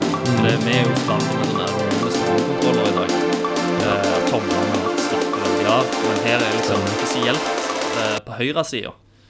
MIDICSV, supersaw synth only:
0, 0, Header, 1, 2, 480
1, 0, Start_track
1, 0, Key_signature, -1, "major"
1, 0, Tempo, 472441
1, 20, Time_signature, 4, 2, 24, 8
1, 8313, End_track
2, 0, Start_track
2, 0, Title_t, "Supersaw synth"
2, 0, Program_c, 0, 81
2, 20, Note_on_c, 0, 67, 95
2, 20, Note_on_c, 0, 72, 87
2, 20, Note_on_c, 0, 76, 106
2, 199, Note_off_c, 0, 67, 0
2, 199, Note_off_c, 0, 72, 0
2, 199, Note_off_c, 0, 76, 0
2, 260, Note_on_c, 0, 67, 88
2, 260, Note_on_c, 0, 72, 81
2, 260, Note_on_c, 0, 79, 97
2, 591, Note_off_c, 0, 67, 0
2, 591, Note_off_c, 0, 79, 0
2, 592, Note_off_c, 0, 72, 0
2, 619, Note_on_c, 0, 67, 101
2, 619, Note_on_c, 0, 74, 110
2, 620, Note_on_c, 0, 72, 92
2, 951, Note_off_c, 0, 67, 0
2, 951, Note_off_c, 0, 72, 0
2, 951, Note_off_c, 0, 74, 0
2, 980, Note_on_c, 0, 67, 82
2, 980, Note_on_c, 0, 72, 75
2, 980, Note_on_c, 0, 81, 87
2, 1311, Note_off_c, 0, 67, 0
2, 1311, Note_off_c, 0, 72, 0
2, 1311, Note_off_c, 0, 81, 0
2, 1340, Note_on_c, 0, 67, 89
2, 1340, Note_on_c, 0, 72, 80
2, 1340, Note_on_c, 0, 79, 99
2, 1791, Note_off_c, 0, 72, 0
2, 1792, Note_off_c, 0, 67, 0
2, 1792, Note_off_c, 0, 79, 0
2, 1820, Note_on_c, 0, 67, 88
2, 1820, Note_on_c, 0, 72, 83
2, 1820, Note_on_c, 0, 74, 99
2, 1911, Note_off_c, 0, 67, 0
2, 1911, Note_off_c, 0, 72, 0
2, 1911, Note_off_c, 0, 74, 0
2, 1940, Note_on_c, 0, 62, 88
2, 1940, Note_on_c, 0, 65, 79
2, 1940, Note_on_c, 0, 69, 79
2, 1940, Note_on_c, 0, 72, 80
2, 1940, Note_on_c, 0, 77, 96
2, 2119, Note_off_c, 0, 62, 0
2, 2119, Note_off_c, 0, 65, 0
2, 2119, Note_off_c, 0, 69, 0
2, 2119, Note_off_c, 0, 72, 0
2, 2119, Note_off_c, 0, 77, 0
2, 2180, Note_on_c, 0, 62, 79
2, 2180, Note_on_c, 0, 65, 76
2, 2180, Note_on_c, 0, 69, 78
2, 2180, Note_on_c, 0, 72, 77
2, 2180, Note_on_c, 0, 79, 92
2, 2511, Note_off_c, 0, 62, 0
2, 2511, Note_off_c, 0, 65, 0
2, 2511, Note_off_c, 0, 69, 0
2, 2512, Note_off_c, 0, 72, 0
2, 2512, Note_off_c, 0, 79, 0
2, 2539, Note_on_c, 0, 72, 83
2, 2540, Note_on_c, 0, 62, 91
2, 2540, Note_on_c, 0, 65, 82
2, 2540, Note_on_c, 0, 69, 83
2, 2540, Note_on_c, 0, 74, 99
2, 2871, Note_off_c, 0, 62, 0
2, 2871, Note_off_c, 0, 65, 0
2, 2871, Note_off_c, 0, 69, 0
2, 2871, Note_off_c, 0, 72, 0
2, 2871, Note_off_c, 0, 74, 0
2, 2900, Note_on_c, 0, 62, 90
2, 2900, Note_on_c, 0, 65, 86
2, 2900, Note_on_c, 0, 69, 84
2, 2900, Note_on_c, 0, 72, 86
2, 2900, Note_on_c, 0, 77, 101
2, 3078, Note_off_c, 0, 77, 0
2, 3079, Note_off_c, 0, 62, 0
2, 3079, Note_off_c, 0, 65, 0
2, 3079, Note_off_c, 0, 69, 0
2, 3079, Note_off_c, 0, 72, 0
2, 3139, Note_on_c, 0, 69, 76
2, 3140, Note_on_c, 0, 62, 88
2, 3140, Note_on_c, 0, 65, 76
2, 3140, Note_on_c, 0, 72, 79
2, 3140, Note_on_c, 0, 79, 95
2, 3471, Note_off_c, 0, 62, 0
2, 3471, Note_off_c, 0, 65, 0
2, 3471, Note_off_c, 0, 69, 0
2, 3471, Note_off_c, 0, 72, 0
2, 3471, Note_off_c, 0, 79, 0
2, 3499, Note_on_c, 0, 65, 86
2, 3500, Note_on_c, 0, 62, 95
2, 3500, Note_on_c, 0, 69, 85
2, 3500, Note_on_c, 0, 72, 89
2, 3500, Note_on_c, 0, 74, 101
2, 3831, Note_off_c, 0, 62, 0
2, 3831, Note_off_c, 0, 65, 0
2, 3831, Note_off_c, 0, 69, 0
2, 3831, Note_off_c, 0, 72, 0
2, 3831, Note_off_c, 0, 74, 0
2, 3860, Note_on_c, 0, 62, 89
2, 3860, Note_on_c, 0, 65, 82
2, 3860, Note_on_c, 0, 69, 83
2, 3860, Note_on_c, 0, 72, 82
2, 3860, Note_on_c, 0, 77, 98
2, 4039, Note_off_c, 0, 62, 0
2, 4039, Note_off_c, 0, 65, 0
2, 4039, Note_off_c, 0, 69, 0
2, 4039, Note_off_c, 0, 72, 0
2, 4039, Note_off_c, 0, 77, 0
2, 4100, Note_on_c, 0, 62, 82
2, 4100, Note_on_c, 0, 65, 79
2, 4100, Note_on_c, 0, 69, 78
2, 4100, Note_on_c, 0, 72, 76
2, 4100, Note_on_c, 0, 79, 95
2, 4431, Note_off_c, 0, 62, 0
2, 4431, Note_off_c, 0, 65, 0
2, 4431, Note_off_c, 0, 69, 0
2, 4431, Note_off_c, 0, 72, 0
2, 4431, Note_off_c, 0, 79, 0
2, 4460, Note_on_c, 0, 62, 97
2, 4460, Note_on_c, 0, 65, 88
2, 4460, Note_on_c, 0, 69, 83
2, 4460, Note_on_c, 0, 72, 88
2, 4460, Note_on_c, 0, 74, 106
2, 4791, Note_off_c, 0, 62, 0
2, 4791, Note_off_c, 0, 65, 0
2, 4791, Note_off_c, 0, 69, 0
2, 4791, Note_off_c, 0, 72, 0
2, 4791, Note_off_c, 0, 74, 0
2, 4820, Note_on_c, 0, 62, 94
2, 4820, Note_on_c, 0, 65, 88
2, 4820, Note_on_c, 0, 72, 89
2, 4820, Note_on_c, 0, 77, 101
2, 4999, Note_off_c, 0, 62, 0
2, 4999, Note_off_c, 0, 65, 0
2, 4999, Note_off_c, 0, 72, 0
2, 4999, Note_off_c, 0, 77, 0
2, 5059, Note_on_c, 0, 62, 90
2, 5059, Note_on_c, 0, 65, 78
2, 5059, Note_on_c, 0, 69, 80
2, 5059, Note_on_c, 0, 72, 78
2, 5059, Note_on_c, 0, 79, 94
2, 5391, Note_off_c, 0, 62, 0
2, 5391, Note_off_c, 0, 65, 0
2, 5391, Note_off_c, 0, 69, 0
2, 5391, Note_off_c, 0, 72, 0
2, 5391, Note_off_c, 0, 79, 0
2, 5419, Note_on_c, 0, 62, 98
2, 5419, Note_on_c, 0, 65, 90
2, 5419, Note_on_c, 0, 69, 91
2, 5419, Note_on_c, 0, 72, 92
2, 5419, Note_on_c, 0, 74, 109
2, 5751, Note_off_c, 0, 62, 0
2, 5751, Note_off_c, 0, 65, 0
2, 5751, Note_off_c, 0, 69, 0
2, 5751, Note_off_c, 0, 72, 0
2, 5751, Note_off_c, 0, 74, 0
2, 5779, Note_on_c, 0, 62, 94
2, 5779, Note_on_c, 0, 65, 84
2, 5779, Note_on_c, 0, 69, 85
2, 5779, Note_on_c, 0, 72, 86
2, 5779, Note_on_c, 0, 77, 101
2, 5958, Note_off_c, 0, 62, 0
2, 5958, Note_off_c, 0, 65, 0
2, 5958, Note_off_c, 0, 69, 0
2, 5958, Note_off_c, 0, 72, 0
2, 5958, Note_off_c, 0, 77, 0
2, 6019, Note_on_c, 0, 62, 91
2, 6019, Note_on_c, 0, 65, 82
2, 6019, Note_on_c, 0, 69, 78
2, 6019, Note_on_c, 0, 72, 80
2, 6019, Note_on_c, 0, 79, 100
2, 6240, Note_off_c, 0, 62, 0
2, 6240, Note_off_c, 0, 65, 0
2, 6240, Note_off_c, 0, 69, 0
2, 6240, Note_off_c, 0, 72, 0
2, 6240, Note_off_c, 0, 79, 0
2, 6499, Note_on_c, 0, 62, 86
2, 6499, Note_on_c, 0, 65, 81
2, 6499, Note_on_c, 0, 69, 80
2, 6499, Note_on_c, 0, 72, 80
2, 6499, Note_on_c, 0, 79, 97
2, 6721, Note_off_c, 0, 62, 0
2, 6721, Note_off_c, 0, 65, 0
2, 6721, Note_off_c, 0, 69, 0
2, 6721, Note_off_c, 0, 72, 0
2, 6721, Note_off_c, 0, 79, 0
2, 6739, Note_on_c, 0, 62, 98
2, 6739, Note_on_c, 0, 65, 88
2, 6739, Note_on_c, 0, 69, 89
2, 6739, Note_on_c, 0, 72, 91
2, 6739, Note_on_c, 0, 77, 107
2, 6918, Note_off_c, 0, 62, 0
2, 6918, Note_off_c, 0, 65, 0
2, 6918, Note_off_c, 0, 69, 0
2, 6918, Note_off_c, 0, 72, 0
2, 6918, Note_off_c, 0, 77, 0
2, 6979, Note_on_c, 0, 69, 86
2, 6980, Note_on_c, 0, 62, 94
2, 6980, Note_on_c, 0, 65, 87
2, 6980, Note_on_c, 0, 72, 84
2, 6980, Note_on_c, 0, 79, 103
2, 7201, Note_off_c, 0, 62, 0
2, 7201, Note_off_c, 0, 65, 0
2, 7201, Note_off_c, 0, 69, 0
2, 7201, Note_off_c, 0, 72, 0
2, 7201, Note_off_c, 0, 79, 0
2, 7219, Note_on_c, 0, 77, 110
2, 7220, Note_on_c, 0, 62, 97
2, 7220, Note_on_c, 0, 65, 89
2, 7220, Note_on_c, 0, 69, 89
2, 7220, Note_on_c, 0, 72, 91
2, 7399, Note_off_c, 0, 62, 0
2, 7399, Note_off_c, 0, 65, 0
2, 7399, Note_off_c, 0, 69, 0
2, 7399, Note_off_c, 0, 72, 0
2, 7399, Note_off_c, 0, 77, 0
2, 7460, Note_on_c, 0, 62, 89
2, 7460, Note_on_c, 0, 65, 82
2, 7460, Note_on_c, 0, 69, 81
2, 7460, Note_on_c, 0, 72, 81
2, 7460, Note_on_c, 0, 79, 96
2, 7681, Note_off_c, 0, 62, 0
2, 7681, Note_off_c, 0, 65, 0
2, 7681, Note_off_c, 0, 69, 0
2, 7681, Note_off_c, 0, 72, 0
2, 7681, Note_off_c, 0, 79, 0
2, 7699, Note_on_c, 0, 62, 96
2, 7699, Note_on_c, 0, 64, 87
2, 7699, Note_on_c, 0, 72, 88
2, 7699, Note_on_c, 0, 76, 107
2, 7700, Note_on_c, 0, 69, 89
2, 7878, Note_off_c, 0, 62, 0
2, 7878, Note_off_c, 0, 64, 0
2, 7878, Note_off_c, 0, 72, 0
2, 7878, Note_off_c, 0, 76, 0
2, 7879, Note_off_c, 0, 69, 0
2, 7939, Note_on_c, 0, 62, 101
2, 7939, Note_on_c, 0, 64, 88
2, 7939, Note_on_c, 0, 69, 89
2, 7939, Note_on_c, 0, 72, 89
2, 7939, Note_on_c, 0, 76, 107
2, 8118, Note_off_c, 0, 62, 0
2, 8118, Note_off_c, 0, 64, 0
2, 8118, Note_off_c, 0, 69, 0
2, 8118, Note_off_c, 0, 72, 0
2, 8118, Note_off_c, 0, 76, 0
2, 8179, Note_on_c, 0, 62, 100
2, 8179, Note_on_c, 0, 64, 88
2, 8179, Note_on_c, 0, 69, 89
2, 8179, Note_on_c, 0, 72, 94
2, 8179, Note_on_c, 0, 76, 111
2, 8313, Note_off_c, 0, 62, 0
2, 8313, Note_off_c, 0, 64, 0
2, 8313, Note_off_c, 0, 69, 0
2, 8313, Note_off_c, 0, 72, 0
2, 8313, Note_off_c, 0, 76, 0
2, 8313, End_track
0, 0, End_of_file